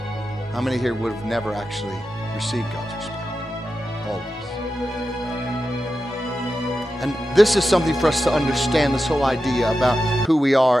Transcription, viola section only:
0.00 0.38 C#5 soft
0.37 0.79 B4 soft
0.78 1.20 G#4 soft
1.20 2.04 B4 soft
2.04 2.44 C#5 soft
2.43 2.85 D5 soft
2.85 3.66 E5 medium
3.66 4.07 D5 medium
4.05 4.47 C#5 medium
4.47 5.26 B4 medium
5.28 5.68 E5 medium
5.68 6.09 D5 soft
6.10 6.50 E5 medium
6.49 6.90 D5 medium
6.90 7.30 C#5 medium
7.30 7.72 B4 medium
7.70 9.39 G#4 medium
9.39 10.25 F#4 medium

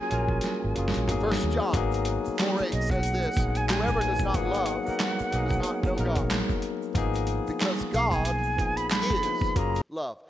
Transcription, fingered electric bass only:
0.12 0.38 A#1 medium
0.64 0.74 G#1 medium
0.77 0.92 F#1 medium
0.97 1.10 A#1 medium
1.10 1.36 G#1 medium
1.43 1.58 D#2 medium
1.75 2.17 G#1 loud
2.28 muted fingered electric bass stroke soft
2.60 muted fingered electric bass stroke soft
2.73 3.26 B1 medium
3.38 4.35 A#1 medium
4.35 4.77 G#1 medium
4.88 muted fingered electric bass stroke soft
5.20 muted fingered electric bass stroke soft
5.34 5.60 B1 medium
5.99 6.41 A#1 medium
6.96 7.38 G#1 loud
7.48 muted fingered electric bass stroke soft
7.81 muted fingered electric bass stroke soft
7.94 8.60 B1 medium
8.60 9.01 A#1 medium
9.57 9.82 F#1 loud

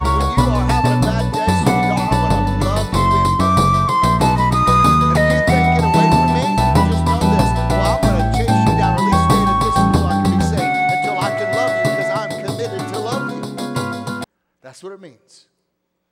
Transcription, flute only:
0.06 0.35 C#6 medium
0.37 0.44 B5 loud
0.68 1.03 A5 medium
1.33 1.62 A5 medium
1.66 1.98 F#5 medium
1.97 2.61 A5 medium
2.95 3.42 C6 loud
3.40 3.90 D6 loud
3.88 4.20 C6 loud
4.21 4.35 A5 loud
4.38 4.52 B5 loud
4.52 5.17 D#6 loud
5.16 5.51 D#5 medium
5.49 5.80 F#5 loud
5.81 6.40 A5 loud
6.44 6.73 A5 medium
6.76 6.83 B5 loud
7.07 7.13 B5 medium
7.21 7.72 A5 medium
7.71 8.07 E5 medium
8.34 8.40 F#5 medium
8.49 8.99 A5 medium
8.97 9.14 B5 medium
9.13 10.25 C#6 medium
10.58 11.15 F#5 loud
11.15 11.24 F#5 medium
11.22 12.81 E5 loud

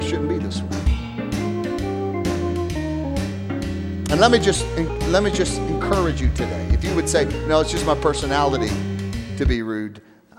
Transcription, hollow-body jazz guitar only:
0.00 0.38 D#3 medium
0.00 0.38 A3 medium
0.00 0.39 D4 medium
1.18 1.31 G#3 medium
1.18 1.31 C4 medium
1.18 1.32 D4 medium
1.65 2.22 C4 medium
1.65 2.22 D4 medium
2.25 2.53 G#3 medium
2.25 2.53 C4 medium
2.25 2.54 D4 medium
3.50 4.06 D#3 medium
3.50 4.06 G3 medium
3.50 4.07 C#4 medium
3.50 4.07 F4 medium
5.33 5.90 G#3 medium
5.33 5.91 C4 medium
5.33 5.91 D4 medium
6.39 6.67 F3 medium
6.39 6.67 C4 medium
6.39 6.68 D#4 medium
6.39 6.68 G#4 medium
7.17 7.29 G#3 medium
7.17 7.30 C4 medium
7.17 7.30 D4 medium

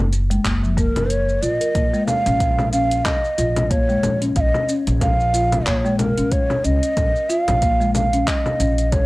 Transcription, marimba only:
0.30 0.43 G#3 medium
0.45 0.61 A#3 medium
0.63 0.77 F3 medium
0.77 0.88 A#3 loud
0.96 1.08 A#4 medium
1.43 1.53 F4 medium
1.61 1.69 A#4 medium
1.75 1.93 A#3 medium
1.94 2.07 G#3 medium
2.26 2.71 C#4 medium
2.73 3.37 C#4 medium
3.38 3.56 F4 medium
3.70 3.88 A#3 medium
3.89 4.03 G#3 medium
4.22 4.67 C#4 medium
4.68 5.32 C#4 medium
5.34 5.51 F4 medium
5.66 5.84 A#3 medium
5.85 5.98 G#3 loud
6.18 6.63 C#4 medium
6.64 7.28 C#4 medium
7.30 7.47 F4 medium
7.62 7.80 A#3 medium
7.80 7.94 G#3 loud
8.13 8.58 C#4 medium
8.60 9.06 C#4 medium

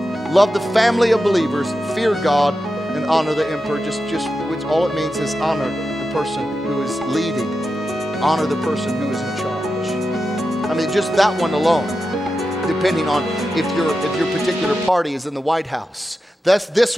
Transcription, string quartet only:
0.00 3.10 G#2 medium
0.00 3.10 F#3 medium
0.00 3.10 B3 medium
0.00 7.10 G#4 medium
0.00 3.10 A#5 medium
3.15 7.10 C#2 medium
3.15 7.10 C#3 medium
3.15 7.10 G#3 medium
3.15 7.10 E4 medium
7.15 11.10 G#2 medium
7.15 11.11 D#3 medium
7.15 11.11 B3 medium
7.15 11.10 F#4 medium
7.15 9.13 A#4 medium
9.14 11.12 B4 medium
11.14 14.88 F#2 medium
11.14 14.88 F#3 medium
11.14 14.88 C#4 medium
11.14 14.88 G#4 medium
11.14 14.88 A#4 medium

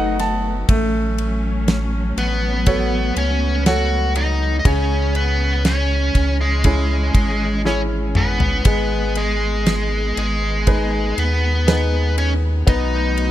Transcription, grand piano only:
0.00 0.65 B3 medium
0.00 0.71 A4 medium
0.00 0.71 B4 soft
0.00 0.71 D#5 medium
0.00 0.18 F#5 medium
0.20 0.66 A5 medium
0.70 4.61 A3 medium
2.67 3.63 F#4 medium
2.67 3.63 A4 soft
2.67 3.63 C#5 medium
3.66 4.62 F#4 soft
3.66 4.62 A4 soft
3.66 4.63 C#5 medium
4.65 8.61 C#3 medium
6.65 7.62 C#4 soft
6.65 7.62 E4 soft
6.65 7.62 G#4 medium
7.65 8.62 C#4 soft
7.65 8.63 E4 soft
7.65 8.63 G#4 soft
8.66 12.63 G#3 medium
10.67 11.64 D#4 medium
10.67 11.65 G#4 soft
10.67 11.65 B4 medium
11.67 12.64 D#4 soft
11.67 12.64 G#4 soft
11.67 12.65 B4 soft
12.67 13.30 B3 medium

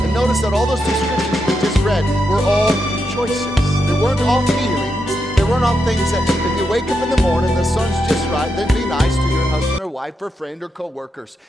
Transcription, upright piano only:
0.00 1.72 A2 medium
0.00 1.78 D3 medium
0.00 0.25 A3 medium
0.00 0.54 F#4 medium
0.00 0.21 A4 medium
0.25 1.42 A3 soft
0.54 1.45 F#4 medium
0.85 1.73 A4 medium
1.46 1.75 F#4 medium
1.76 3.53 G3 medium
2.07 3.24 D4 medium
2.38 3.27 B4 medium
2.68 3.84 D5 medium
3.29 4.44 B4 medium
3.58 5.34 D3 medium
3.89 5.04 D4 medium
4.19 5.35 B3 medium
4.48 5.35 D5 medium
5.08 5.37 G4 medium
5.39 7.15 E3 medium
5.68 6.84 B3 medium
5.98 6.86 G4 medium
6.28 7.45 B4 medium
6.87 7.78 G4 medium
7.18 8.96 B2 medium
7.49 8.66 B3 medium
7.80 8.69 G4 medium
8.10 8.98 B4 medium
8.71 9.00 G4 medium
9.01 9.78 C3 medium
9.30 9.78 G3 medium
9.61 9.78 C4 medium

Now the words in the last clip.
And notice that all those descriptions we just read were all choices. They weren't all feelings. They weren't all things that if you wake up in the morning, the sun's just right, then be nice to your husband or wife or friend or coworkers.